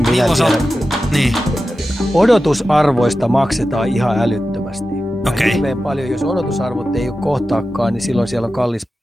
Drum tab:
CC |----------------|x---------------|----------------|----------------|
RD |x---x---x---x---|----------------|----------------|----------------|
HH |xxoxxxoxxxooxxox|----------------|----------------|----------------|
SH |xxxxxxxxxxxxxxxx|----------------|----------------|----------------|
CP |x---x---x---x---|----------------|----------------|----------------|
T2 |o-o-o-o-o-o-o-o-|----------------|----------------|----------------|

CC |----------------|
RD |----------------|
HH |----------------|
SH |----------------|
CP |----------------|
T2 |----------------|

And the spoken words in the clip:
minä Milloin tiedä. Oot... Niin. Odotusarvoista maksetaan ihan älyttömästi. Okay. Hirveän paljon, jos odotusarvot ei ole kohtaakaan, niin silloin siellä on kallis,